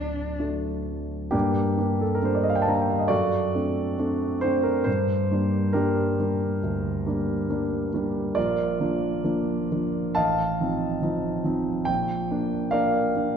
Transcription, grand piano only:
0.00 1.30 D1 soft
0.00 1.29 D2 soft
0.00 0.39 F#3 soft
0.00 0.39 A3 soft
0.00 0.40 D4 soft
0.39 1.30 F#3 soft
0.39 1.30 A3 soft
0.39 1.30 D4 soft
1.31 1.76 G2 medium
1.31 1.77 A#3 medium
1.31 1.77 D4 medium
1.31 2.03 G4 medium
1.78 2.18 G3 soft
1.78 2.19 A#3 soft
1.78 2.19 D4 soft
2.01 2.16 A4 medium
2.15 2.27 A#4 medium
2.23 2.63 G3 soft
2.23 2.63 A#3 soft
2.23 2.63 D4 soft
2.23 2.36 C5 medium
2.35 2.44 D5 medium
2.43 2.51 D#5 medium
2.50 2.57 F5 medium
2.56 2.63 G5 medium
2.62 2.69 A5 medium
2.67 3.07 G3 soft
2.67 3.07 A#3 soft
2.67 3.07 D4 soft
2.67 2.76 A#5 medium
2.75 2.84 A5 medium
2.82 2.92 G5 medium
2.90 3.00 F5 medium
2.99 3.09 D#5 medium
3.08 3.53 F#2 soft
3.08 4.38 F#4 medium
3.08 4.38 A4 medium
3.08 4.41 D5 medium
3.54 3.94 A3 soft
3.54 3.95 C4 soft
3.54 3.95 D4 soft
3.98 4.38 A3 soft
3.98 4.39 C4 soft
3.98 4.39 D4 soft
4.41 4.83 A3 soft
4.41 4.83 C4 soft
4.41 4.83 D4 soft
4.41 4.64 C5 medium
4.63 4.86 A#4 medium
4.84 5.29 G2 medium
4.84 5.74 C5 medium
5.31 5.72 G3 soft
5.31 5.72 A#3 soft
5.31 5.72 D4 soft
5.73 6.16 G3 soft
5.73 6.16 A#3 soft
5.73 6.19 D4 medium
5.73 7.88 G4 medium
5.73 7.92 A#4 medium
6.20 6.59 G3 soft
6.20 6.60 A#3 soft
6.20 6.60 D4 soft
6.63 7.05 D2 soft
7.07 7.46 G3 soft
7.07 7.46 A#3 soft
7.07 7.46 D4 soft
7.50 7.89 G3 soft
7.50 7.89 A#3 soft
7.50 7.90 D4 soft
7.94 8.33 G3 soft
7.94 8.33 A#3 soft
7.94 8.33 D4 soft
8.35 8.79 A#1 soft
8.35 10.13 F4 medium
8.35 10.13 A#4 medium
8.35 10.16 D5 medium
8.80 9.20 F3 soft
8.80 9.20 A#3 soft
8.80 9.21 D4 soft
9.24 9.67 F3 soft
9.24 9.67 A#3 soft
9.24 9.67 D4 soft
9.72 10.13 F3 soft
9.72 10.13 A#3 soft
9.72 10.13 D4 soft
10.15 10.59 A1 soft
10.15 11.83 D#5 medium
10.15 11.83 F5 medium
10.15 11.87 A5 medium
10.60 10.98 F3 soft
10.60 10.98 C4 soft
10.60 10.98 D#4 soft
11.02 11.41 F3 soft
11.02 11.41 C4 soft
11.02 11.41 D#4 soft
11.44 11.84 F3 soft
11.44 11.84 C4 soft
11.44 11.84 D#4 soft
11.85 12.29 A#1 medium
11.85 12.72 G5 medium
12.31 12.69 A#3 soft
12.31 12.70 D4 soft
12.71 13.11 A#3 soft
12.71 13.11 D4 soft
12.71 13.37 A#4 medium
12.71 13.37 D5 medium
12.71 13.37 F5 medium
13.16 13.37 A#3 soft
13.16 13.37 D4 soft

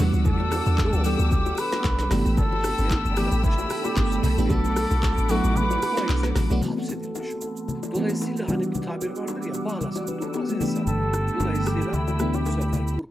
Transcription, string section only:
0.00 2.09 G3 medium
0.00 2.07 F#5 medium
0.00 2.09 D6 medium
0.00 2.09 E6 medium
2.11 6.58 A4 medium
2.11 4.48 G5 medium
2.11 6.58 B5 medium
2.11 4.48 E6 medium
4.50 6.60 F#5 medium
4.50 6.60 D6 medium
6.62 8.46 A4 medium
6.62 10.56 F#5 medium
6.62 8.46 B5 medium
6.62 8.46 C6 medium
8.48 10.58 G3 medium
8.48 10.58 D6 medium
8.48 12.95 E6 medium
10.60 12.97 A4 medium
10.60 12.97 G5 medium
10.60 12.99 B5 medium

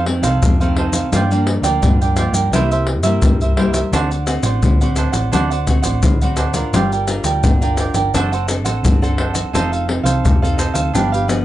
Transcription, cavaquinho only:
0.06 muted cavaquinho stroke soft
0.23 0.58 A4 soft
0.23 0.58 C5 medium
0.23 0.57 F5 medium
0.60 0.77 A4 soft
0.60 0.77 C5 soft
0.60 0.76 F5 soft
0.77 0.93 D#4 soft
0.77 0.94 A4 soft
0.77 0.94 C5 medium
0.77 0.93 F5 soft
0.94 1.11 A4 soft
0.94 1.11 C5 soft
0.94 1.11 F5 soft
1.14 1.29 F4 medium
1.14 1.30 A#4 medium
1.14 1.30 D5 medium
1.14 1.30 G5 medium
1.32 1.46 A#4 soft
1.32 1.47 D5 soft
1.32 1.47 G5 soft
1.47 muted cavaquinho stroke soft
1.63 1.99 A#4 medium
1.63 1.98 D5 medium
1.63 1.98 G5 medium
2.01 2.16 A#4 soft
2.01 2.17 D5 soft
2.01 2.17 G5 soft
2.17 2.33 F4 soft
2.17 2.34 A#4 soft
2.17 2.34 D5 medium
2.17 2.32 G5 medium
2.34 2.52 A#4 soft
2.34 2.51 D5 medium
2.34 2.51 G5 medium
2.53 2.69 E4 medium
2.53 2.70 A#4 medium
2.53 2.70 C5 medium
2.53 2.70 E5 medium
2.71 2.87 A#4 medium
2.71 2.87 C5 medium
2.71 2.87 E5 medium
2.88 muted cavaquinho stroke soft
3.03 3.39 A#4 soft
3.03 3.38 C5 medium
3.03 3.38 E5 medium
3.42 3.56 A#4 soft
3.42 3.57 C5 soft
3.42 3.57 E5 soft
3.57 3.74 E4 soft
3.57 3.73 A#4 soft
3.57 3.73 C5 soft
3.57 3.71 E5 soft
3.72 3.91 A#4 soft
3.72 3.91 C5 soft
3.72 3.90 E5 soft
3.93 4.09 D4 medium
3.93 4.10 C5 medium
3.93 4.10 D5 medium
3.93 4.09 F#5 medium
4.11 4.27 C5 soft
4.11 4.27 D5 soft
4.11 4.27 F#5 soft
4.28 muted cavaquinho stroke soft
4.44 4.79 C5 medium
4.44 4.79 D5 medium
4.44 4.78 F#5 medium
4.81 4.96 C5 soft
4.81 4.97 D5 soft
4.81 4.97 F#5 soft
4.97 5.14 D4 soft
4.97 5.13 C5 soft
4.97 5.13 D5 soft
4.97 5.11 F#5 medium
5.12 5.31 C5 soft
5.12 5.31 D5 medium
5.12 5.30 F#5 medium
5.32 5.49 D4 medium
5.32 5.49 C5 medium
5.32 5.49 D5 medium
5.32 5.49 F#5 medium
5.50 5.66 C5 medium
5.50 5.67 D5 medium
5.50 5.67 F#5 medium
5.67 muted cavaquinho stroke soft
5.82 6.19 C5 medium
5.82 6.19 D5 medium
5.82 6.18 F#5 medium
6.22 6.36 C5 soft
6.22 6.37 D5 soft
6.22 6.38 F#5 soft
6.37 6.54 D4 soft
6.37 6.54 C5 soft
6.37 6.54 D5 soft
6.37 6.52 F#5 medium
6.54 6.72 C5 soft
6.54 6.72 D5 soft
6.54 6.71 F#5 soft
6.74 6.90 F4 medium
6.74 6.90 A#4 medium
6.74 6.91 D5 medium
6.74 6.91 G5 medium
6.93 7.08 A#4 soft
6.93 7.08 D5 soft
6.93 7.08 G5 soft
7.08 muted cavaquinho stroke soft
7.25 7.60 A#4 medium
7.25 7.60 D5 medium
7.25 7.59 G5 medium
7.63 7.79 A#4 soft
7.63 7.79 D5 soft
7.63 7.78 G5 soft
7.78 7.95 F4 soft
7.78 7.95 A#4 soft
7.78 7.94 D5 medium
7.78 7.93 G5 soft
7.95 8.12 A#4 soft
7.95 8.12 D5 medium
7.95 8.12 G5 medium
8.14 8.30 D4 medium
8.14 8.31 A4 medium
8.14 8.31 C5 medium
8.14 8.31 F#5 medium
8.32 8.47 A4 medium
8.32 8.47 C5 medium
8.32 8.47 F#5 medium
8.47 muted cavaquinho stroke soft
8.64 9.00 A4 soft
8.64 9.00 C5 medium
8.64 8.99 F#5 medium
9.02 9.17 A4 soft
9.02 9.18 C5 soft
9.02 9.18 F#5 soft
9.17 9.34 D4 soft
9.17 9.34 A4 soft
9.17 9.33 C5 soft
9.17 9.32 F#5 soft
9.33 9.52 A4 soft
9.33 9.52 C5 soft
9.33 9.51 F#5 soft
9.53 9.70 D#4 medium
9.53 9.70 A4 medium
9.53 9.71 C5 medium
9.53 9.71 F5 medium
9.72 9.87 A4 soft
9.72 9.87 C5 soft
9.72 9.88 F5 soft
9.88 muted cavaquinho stroke soft
10.03 10.40 A4 medium
10.03 10.40 C5 medium
10.03 10.39 F5 medium
10.42 10.56 A4 soft
10.42 10.57 C5 soft
10.42 10.58 F5 soft
10.57 10.74 D#4 soft
10.57 10.74 A4 soft
10.57 10.73 C5 medium
10.57 10.72 F5 medium
10.74 10.92 A4 soft
10.74 10.92 C5 medium
10.74 10.91 F5 medium
10.93 11.10 D4 medium
10.93 11.11 G4 medium
10.93 11.11 B4 medium
10.93 11.11 F5 medium
11.12 11.27 G4 soft
11.12 11.28 B4 medium
11.12 11.28 F5 medium
11.28 muted cavaquinho stroke soft

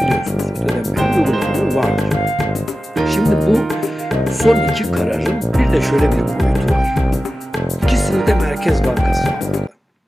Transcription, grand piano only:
0.00 0.99 G3 medium
0.00 0.98 D4 medium
0.00 0.99 F4 medium
0.00 0.99 A#4 medium
0.96 1.16 G#3 medium
0.96 1.16 D#4 medium
0.96 1.16 G4 medium
0.96 1.17 C5 medium
1.24 1.98 G#3 medium
1.24 1.99 D#4 medium
1.24 1.99 G4 medium
1.24 1.33 A#4 medium
1.33 2.03 C5 medium
2.96 3.43 D#3 medium
2.96 3.44 D#4 medium
2.96 3.44 F4 medium
2.96 3.44 A#4 loud
3.53 4.27 D#3 medium
3.53 4.28 D#4 medium
3.53 4.28 F4 medium
3.53 4.28 A#4 medium
5.53 5.73 C3 medium
5.53 5.73 C4 medium
5.53 5.73 D#4 medium
5.53 5.74 A#4 medium
5.82 6.56 C3 medium
5.82 6.56 C4 medium
5.82 6.57 D#4 medium
5.82 5.91 G#4 medium
5.91 6.60 A#4 medium
7.82 8.01 G3 medium
7.82 8.02 D4 medium
7.82 8.02 F4 medium
7.82 8.03 A#4 medium
8.10 8.84 G3 medium
8.10 8.85 D4 medium
8.10 8.85 F4 medium
8.10 8.19 G#4 medium
8.19 8.89 A#4 medium

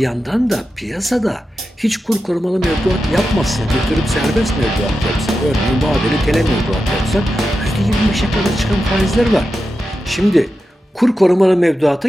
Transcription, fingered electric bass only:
2.64 2.76 D1 loud
2.77 2.89 D1 medium
2.90 3.02 D1 medium
3.04 3.16 D1 medium
3.16 3.28 G1 loud
3.31 3.42 D1 medium
3.44 3.68 D1 medium
3.70 3.82 D1 loud
3.83 3.95 D1 medium
3.96 4.08 D1 medium
4.10 4.21 D#1 loud
4.21 4.34 D1 medium
4.36 4.48 D1 medium
4.50 4.61 D1 medium
4.63 4.74 D1 loud
4.76 4.88 D1 medium
4.89 5.01 D1 medium
5.02 5.14 D#1 medium
5.15 5.27 D1 medium
5.27 5.52 D1 medium
5.55 5.67 D1 medium
5.68 5.80 D1 medium
5.81 5.93 D1 medium
5.94 6.19 A1 loud
6.21 6.45 D1 medium
6.47 6.59 A#1 loud
6.60 6.72 D1 medium
6.73 6.85 D1 medium
6.86 6.99 D1 loud
7.00 7.12 D1 medium
7.13 7.25 D1 medium
7.26 7.38 D1 medium
7.39 7.52 G1 medium
7.53 7.65 D1 medium
7.67 7.91 D1 medium
7.93 8.05 D1 loud
8.06 8.18 D1 medium
8.19 8.32 D1 medium
8.33 8.44 D#1 loud
8.45 8.58 D1 medium
8.59 8.72 D1 medium
8.73 8.85 D1 medium
8.86 8.98 D1 medium
8.99 9.12 D1 medium
9.14 9.25 D1 medium
9.27 9.39 D#1 medium
9.40 9.51 D1 medium
9.52 9.77 D1 medium
9.80 9.92 D1 medium
9.93 10.05 D1 medium
10.06 10.18 D#1 loud
10.19 10.44 F#1 loud
10.46 10.83 D1 loud
10.86 11.11 G1 loud

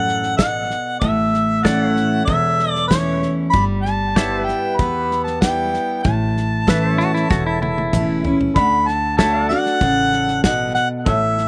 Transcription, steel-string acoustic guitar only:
0.00 0.35 F#2 medium
0.39 0.98 B2 medium
1.01 2.21 A2 medium
1.64 2.24 E3 soft
1.64 2.24 A3 medium
1.64 2.25 C#4 medium
1.64 2.25 E4 medium
2.27 3.47 E2 medium
2.91 3.50 E3 soft
2.91 3.51 A3 medium
2.91 3.51 C#4 medium
2.91 3.51 E4 medium
3.53 4.15 G3 medium
4.16 4.76 G3 medium
4.16 4.76 B3 medium
4.16 4.77 E4 medium
4.79 5.41 B3 medium
5.42 6.01 G3 medium
5.42 6.02 B3 medium
5.42 6.02 E4 medium
6.04 7.24 A2 medium
6.67 7.27 E3 medium
6.67 7.27 A3 medium
6.67 7.28 C#4 medium
6.67 7.28 E4 medium
7.30 8.49 E2 medium
7.93 8.23 E3 medium
7.93 8.23 A3 medium
7.93 8.24 C#4 medium
7.93 8.23 E4 medium
8.24 8.56 C#4 soft
8.24 8.54 E4 medium
8.57 9.18 D3 medium
9.19 9.49 D3 medium
9.19 9.49 A3 medium
9.19 9.49 D4 medium
9.19 9.49 F#4 medium
9.50 9.81 D4 soft
9.50 9.80 F#4 medium
9.83 10.41 C#3 medium
10.45 11.04 B2 medium
11.07 11.48 A2 medium

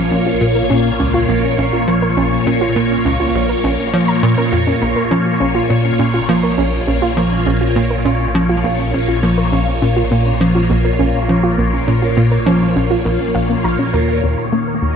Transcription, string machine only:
0.00 14.23 A#2 medium
0.00 14.23 A#3 medium
0.00 14.23 F4 medium
0.00 14.95 C#5 medium
14.23 14.95 D#3 medium
14.67 14.95 A#3 medium
14.85 14.95 F#4 medium
14.85 14.95 D#5 medium

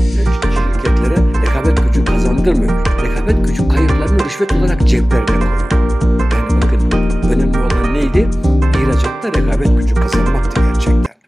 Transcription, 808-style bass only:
0.00 0.34 A#1 loud
0.43 0.78 F1 medium
0.86 1.10 A#1 medium
1.16 1.55 A#1 medium
1.64 1.74 C2 medium
1.77 2.01 A#1 medium
2.07 2.32 D#1 loud
2.38 3.25 D#1 loud
3.29 3.53 F1 medium
3.59 3.97 C2 loud
4.07 4.17 C2 medium
4.50 4.74 F1 medium
4.80 5.19 A#1 loud
5.28 5.63 F1 medium
5.71 5.95 A#1 medium
6.01 6.40 A#1 medium
6.49 6.59 C2 medium
6.62 6.86 A#1 medium
6.92 7.16 D#1 loud
7.23 8.10 D#1 loud
8.14 8.38 F1 medium
8.44 8.82 C2 loud
8.92 9.02 C2 medium
9.35 9.59 F1 medium
9.65 10.04 A#1 loud
10.13 10.48 F1 medium
10.56 10.80 A#1 medium
10.87 11.06 A#1 loud

